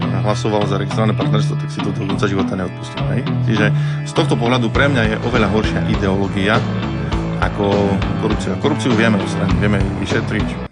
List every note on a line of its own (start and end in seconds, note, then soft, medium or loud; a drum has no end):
0.02 0.55 E2 medium
0.02 0.56 B2 medium
0.02 2.37 D4 medium
0.02 2.37 E4 medium
0.02 2.37 G#4 medium
0.61 0.88 E2 medium
0.61 0.88 C#3 medium
0.91 1.18 E2 medium
0.91 1.18 B2 medium
1.21 1.74 E2 medium
1.21 1.74 D3 medium
1.80 2.06 E2 medium
1.80 2.07 C#3 medium
2.10 2.36 E2 medium
2.10 2.36 B2 medium
2.38 2.92 E2 medium
2.38 2.93 B2 medium
2.38 2.58 A3 medium
2.38 2.59 D#4 medium
2.38 2.59 F4 medium
2.58 4.74 G#3 medium
2.58 4.73 D4 medium
2.58 4.74 E4 medium
2.97 3.24 E2 medium
2.97 3.25 C#3 medium
3.26 3.54 E2 medium
3.26 3.54 B2 medium
3.56 4.10 E2 medium
3.56 4.10 D3 medium
4.16 4.43 E2 medium
4.16 4.43 C#3 medium
4.46 4.73 E2 medium
4.46 4.73 B2 medium
4.75 4.98 A1 medium
4.75 5.29 A2 medium
4.75 5.29 E3 medium
4.75 7.10 C#4 medium
4.75 7.10 G4 medium
4.75 7.10 A4 medium
4.75 kick medium
4.75 open hi-hat medium
5.04 5.28 A1 medium
5.04 kick medium
5.04 open hi-hat soft
5.21 snare soft
5.34 5.58 C#2 medium
5.34 5.62 A2 medium
5.34 5.62 F#3 medium
5.34 snare loud
5.34 open hi-hat medium
5.64 5.87 E2 medium
5.64 5.91 A2 medium
5.64 5.91 E3 medium
5.64 kick medium
5.64 open hi-hat soft
5.93 6.17 C#2 medium
5.93 6.48 A2 medium
5.93 6.48 G3 medium
5.93 kick medium
5.93 open hi-hat medium
6.23 6.47 A1 medium
6.23 open hi-hat medium
6.54 6.77 A1 medium
6.54 6.80 A2 medium
6.54 6.81 F#3 medium
6.54 snare loud
6.54 open hi-hat medium
6.83 7.06 C#2 medium
6.83 7.09 A2 medium
6.83 7.10 E3 medium
6.83 open hi-hat soft
7.12 7.35 A1 medium
7.12 7.66 A2 medium
7.12 7.66 E3 medium
7.12 9.48 C#4 medium
7.12 9.47 G4 medium
7.12 9.47 A4 medium
7.12 kick medium
7.12 open hi-hat medium
7.42 7.65 A1 medium
7.42 kick medium
7.42 open hi-hat soft
7.72 7.96 E2 medium
7.72 7.98 A2 medium
7.72 7.99 F#3 medium
7.72 snare loud
7.72 open hi-hat medium
8.02 8.25 G2 medium
8.02 8.28 A2 medium
8.02 8.29 E3 medium
8.02 kick medium
8.02 open hi-hat soft
8.30 8.55 F#2 medium
8.30 8.84 A2 medium
8.30 8.84 G3 medium
8.30 kick medium
8.30 open hi-hat medium
8.62 8.85 A2 medium
8.62 open hi-hat medium
8.90 9.17 A2 medium
8.90 9.15 A2 medium
8.90 9.18 F#3 medium
8.90 snare loud
8.90 open hi-hat medium
9.20 9.45 G2 medium
9.20 9.47 A2 medium
9.20 9.47 E3 medium
9.20 open hi-hat soft
9.49 9.73 E1 medium
9.49 10.03 E2 medium
9.49 10.03 B2 medium
9.49 10.67 D4 medium
9.49 10.67 E4 medium
9.49 10.67 G#4 medium
9.49 kick loud
9.49 open hi-hat medium
9.80 10.03 E1 medium
9.80 kick medium
9.80 open hi-hat soft
10.10 10.33 G#1 medium
10.10 10.36 E2 medium
10.10 10.36 C#3 medium
10.10 snare loud
10.10 open hi-hat medium
10.39 10.63 B1 medium
10.39 10.66 E2 medium
10.39 10.66 B2 medium
10.39 kick medium
10.39 open hi-hat soft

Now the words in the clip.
hlasoval za registrované partnerstvo, tak si to do konca života neodpustím. Hej? Čiže z tohto pohľadu pre mňa je oveľa horšia ideológia ako korupcia. Korupciu vieme odstrániť, vieme ju vyšetriť,